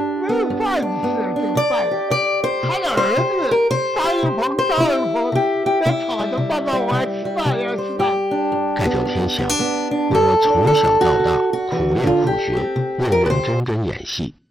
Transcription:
0.00 0.45 G2 medium
0.00 0.81 D4 medium
0.00 1.57 G4 medium
0.29 1.03 B3 medium
0.50 0.99 G2 medium
0.82 1.35 D4 medium
1.03 1.52 G2 medium
1.03 1.55 B3 medium
1.36 1.54 D4 soft
1.55 2.05 C3 medium
1.55 2.10 D5 loud
1.91 3.17 G4 soft
2.10 2.60 C3 medium
2.10 2.43 D5 medium
2.44 2.96 C5 loud
2.63 3.13 C3 medium
2.97 3.50 C5 loud
3.17 3.66 C3 medium
3.17 4.04 G4 soft
3.51 3.70 A#4 medium
3.71 4.20 C3 medium
3.71 4.56 C5 loud
4.04 5.35 G4 soft
4.23 4.73 C3 medium
4.59 4.79 C5 loud
4.77 5.27 C3 medium
4.77 5.85 E4 medium
5.32 5.81 C3 medium
5.32 5.65 G4 medium
5.66 5.78 G4 medium
5.85 6.34 C3 medium
5.85 7.78 E4 medium
6.19 6.72 G3 soft
6.37 6.87 C3 medium
6.73 7.24 G3 soft
6.91 7.41 C3 medium
7.25 8.85 G3 soft
7.45 7.94 C3 medium
7.45 7.96 G4 soft
7.78 7.96 C5 soft
7.99 8.48 G2 medium
7.99 10.10 G4 medium
8.31 9.38 D4 medium
8.52 9.01 G2 medium
8.86 9.37 B3 medium
9.05 9.54 G2 medium
9.38 9.49 B3 medium
9.49 9.90 D4 soft
9.59 10.08 G2 medium
9.59 10.10 B3 medium
9.91 10.10 D4 medium
10.11 10.61 D3 medium
10.11 10.66 A4 medium
10.44 10.98 D4 soft
10.65 11.14 D3 medium
10.65 11.52 A4 medium
11.01 11.52 F#4 medium
11.19 11.68 D3 medium
11.53 12.05 F#4 medium
11.72 12.03 E3 medium
12.03 12.25 D3 medium
12.03 12.26 F4 medium
12.24 12.74 C3 medium
12.24 13.60 G4 medium
12.57 13.60 C4 soft
12.76 13.26 C3 medium
13.12 13.25 A#4 medium
13.26 13.30 B4 medium
13.30 13.60 C3 medium
13.30 13.60 C5 loud

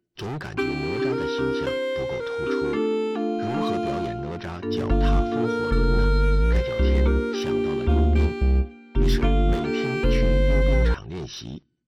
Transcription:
0.57 0.96 C4 medium
0.57 0.96 D4 medium
0.57 0.96 E4 medium
0.57 0.96 G4 loud
0.57 1.14 G4 loud
0.99 1.36 C4 medium
0.99 1.36 D4 medium
0.99 1.36 E4 medium
0.99 1.36 G4 medium
1.12 1.66 A#4 loud
1.38 1.64 C4 medium
1.38 1.64 D4 medium
1.38 1.64 E4 medium
1.38 1.64 G4 medium
1.67 2.22 C5 loud
2.20 2.76 A#4 loud
2.46 2.72 C4 medium
2.46 2.72 D4 medium
2.46 2.72 E4 medium
2.46 2.72 G4 medium
2.73 3.12 A3 medium
2.73 3.12 D4 medium
2.73 3.12 F4 medium
2.73 3.12 A4 loud
2.73 3.18 A4 loud
3.15 3.52 A3 medium
3.15 3.52 D4 medium
3.15 3.52 F4 medium
3.15 4.63 F4 medium
3.15 3.52 A4 medium
3.54 3.80 A3 medium
3.54 3.80 D4 medium
3.54 3.80 F4 medium
3.54 3.80 A4 medium
4.62 4.88 G2 medium
4.62 4.88 A#3 medium
4.62 4.88 D4 medium
4.62 4.88 F4 medium
4.62 4.88 A4 medium
4.90 5.20 G1 loud
4.90 5.28 A#3 loud
4.90 5.28 D4 medium
4.90 5.28 F4 medium
4.90 5.47 F4 loud
4.90 5.28 A4 loud
5.31 5.68 A#3 medium
5.31 5.68 D4 medium
5.31 5.68 F4 medium
5.31 5.68 A4 medium
5.45 5.71 A#4 loud
5.71 5.99 F1 loud
5.71 5.96 A#3 medium
5.71 5.96 D4 medium
5.71 5.96 F4 medium
5.71 5.96 A4 medium
5.71 6.55 A#4 loud
5.98 6.41 G1 loud
6.40 6.59 A#1 loud
6.53 7.09 C5 loud
6.79 7.17 C2 loud
6.79 7.04 A#3 medium
6.79 7.04 D4 medium
6.79 7.04 F4 medium
6.79 7.04 G4 medium
7.06 7.44 A#3 loud
7.06 7.44 D4 medium
7.06 7.44 F4 medium
7.06 7.45 G4 loud
7.06 7.36 A#4 loud
7.34 7.88 G4 loud
7.48 7.84 A#3 medium
7.48 7.84 D4 medium
7.48 7.84 F4 medium
7.48 7.84 G4 medium
7.87 8.26 D2 loud
7.87 8.12 A#3 medium
7.87 8.12 D4 medium
7.87 8.12 F4 medium
7.87 8.13 F4 medium
7.87 8.12 G4 medium
8.16 8.65 G4 medium
8.41 8.60 C2 loud
8.95 9.14 F1 medium
8.95 9.20 A#3 medium
8.95 9.20 D4 medium
8.95 9.20 F4 medium
8.95 9.21 G4 medium
9.22 9.52 G1 loud
9.22 9.60 A#3 medium
9.22 9.61 D4 medium
9.22 9.61 F4 medium
9.22 9.67 F4 loud
9.22 9.61 A4 loud
9.64 10.00 A#3 medium
9.64 10.00 D4 medium
9.64 10.01 F4 medium
9.64 10.06 G4 loud
9.64 10.01 A4 medium
10.03 10.32 F1 loud
10.03 10.28 A#3 medium
10.03 10.28 D4 medium
10.03 10.28 F4 medium
10.03 10.29 A4 medium
10.03 10.87 C5 loud
10.30 10.74 G1 loud
10.72 10.92 A#1 medium
10.86 10.94 A#4 loud

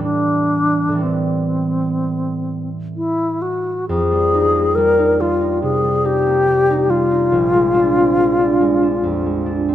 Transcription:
0.00 0.87 A2 soft
0.00 0.90 E3 soft
0.00 0.94 G3 soft
0.00 2.02 A3 soft
0.00 0.97 B3 soft
0.00 1.04 D4 medium
0.00 1.00 E4 soft
0.88 3.85 A2 soft
0.88 3.86 E3 soft
0.95 4.10 G3 soft
0.95 3.89 B3 soft
1.01 2.69 C4 medium
1.01 3.91 E4 soft
2.96 3.43 E4 medium
3.42 3.88 F#4 medium
3.89 7.36 F2 medium
3.89 4.77 G#4 loud
4.11 4.76 G3 medium
4.34 4.98 D#4 medium
4.56 6.25 A#3 soft
4.75 5.20 G3 medium
4.75 5.22 A#4 medium
4.99 5.40 D#4 medium
5.21 5.83 G3 medium
5.21 5.62 F4 medium
5.41 6.03 D#4 soft
5.62 7.35 C3 medium
5.62 6.07 G#4 medium
5.84 6.46 G3 soft
6.04 6.69 D#4 medium
6.04 6.92 G4 loud
6.26 9.75 A#3 soft
6.47 6.88 G3 medium
6.70 7.10 D#4 medium
6.90 7.35 G3 soft
6.90 9.62 F4 medium
7.11 7.35 D#4 soft
7.32 9.75 A#1 medium
7.53 8.16 G#3 soft
7.74 8.38 D4 medium
7.95 9.67 C4 soft
8.17 8.59 G#3 soft
8.39 8.81 D4 soft
8.61 9.24 G#3 soft
8.82 9.45 D4 soft
9.03 9.75 F2 medium
9.26 9.75 G#3 soft
9.46 9.75 D4 soft
9.68 9.75 C4 soft

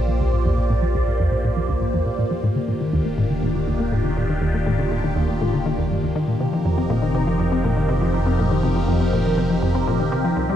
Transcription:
0.00 2.41 A#1 medium
0.00 6.36 A#3 medium
0.00 2.39 F4 medium
0.00 2.39 G4 medium
0.00 2.39 C5 medium
0.00 2.39 D5 medium
0.08 0.14 F3 medium
0.20 0.30 D2 loud
0.33 0.42 A2 medium
0.46 0.55 F2 loud
0.58 0.64 A#2 medium
0.70 0.76 A#2 loud
0.82 0.89 F3 medium
0.95 1.04 D2 loud
1.07 1.17 A2 medium
1.20 1.29 F2 loud
1.32 1.38 A#2 medium
1.44 1.51 A#2 loud
1.57 1.63 F3 medium
1.69 1.78 D2 loud
1.81 1.91 A2 medium
1.94 2.03 F2 loud
2.06 2.12 A#2 medium
2.19 2.25 A#2 loud
2.31 2.37 F3 medium
2.43 6.38 D#1 medium
2.43 2.53 A2 loud
2.43 6.36 D#3 medium
2.43 6.36 D4 medium
2.43 6.36 F4 medium
2.43 6.36 G4 medium
2.56 2.65 D3 medium
2.68 2.77 A#2 loud
2.81 2.87 D#3 medium
2.93 2.99 D#2 loud
3.06 3.12 A#3 medium
3.18 3.27 A2 loud
3.30 3.39 D3 medium
3.43 3.52 A#2 loud
3.55 3.61 D#3 medium
3.67 3.74 D#2 loud
3.80 3.86 A#3 medium
3.92 4.01 A2 loud
4.04 4.14 D3 medium
4.17 4.26 A#2 loud
4.29 4.36 D#3 medium
4.42 4.48 D#2 loud
4.54 4.60 A#3 medium
4.67 4.76 A2 loud
4.79 4.88 D3 medium
4.91 5.01 A#2 loud
5.04 5.10 D#3 medium
5.16 5.22 D#2 loud
5.29 5.35 A#3 medium
5.41 5.50 A2 loud
5.53 5.63 D3 medium
5.66 5.72 D#3 loud
5.78 5.84 D#2 medium
5.91 6.00 G2 medium
6.03 6.07 D#2 medium
6.16 6.25 D#3 loud
6.28 6.37 A#2 medium
6.40 10.34 F1 medium
6.40 6.50 C3 loud
6.40 10.33 F3 medium
6.40 10.55 C4 medium
6.40 10.33 D#4 medium
6.40 10.55 G4 medium
6.40 10.33 A#4 medium
6.53 6.59 F3 medium
6.65 6.71 F2 loud
6.78 6.84 C4 medium
6.90 6.99 A#2 loud
7.02 7.11 D#3 medium
7.15 7.24 C3 loud
7.27 7.33 F3 medium
7.40 7.46 F2 loud
7.52 7.58 C4 medium
7.64 7.74 A#2 loud
7.77 7.86 D#3 medium
7.89 7.98 C3 loud
8.02 8.08 F3 medium
8.14 8.20 F2 loud
8.26 8.32 C4 medium
8.39 8.48 A#2 loud
8.51 8.60 D#3 medium
8.63 8.73 C3 loud
8.76 8.82 F3 medium
8.88 8.94 F2 loud
9.01 9.07 C4 medium
9.13 9.22 A#2 loud
9.26 9.35 D#3 medium
9.38 9.47 C3 loud
9.50 9.56 F3 medium
9.63 9.69 F2 loud
9.75 9.81 C4 medium
9.88 9.97 A#2 loud
10.00 10.09 D#3 medium
10.12 10.21 C3 loud
10.24 10.31 F3 medium
10.37 10.55 C2 medium
10.37 10.43 C2 loud
10.37 10.55 D#4 medium
10.50 10.55 G3 medium

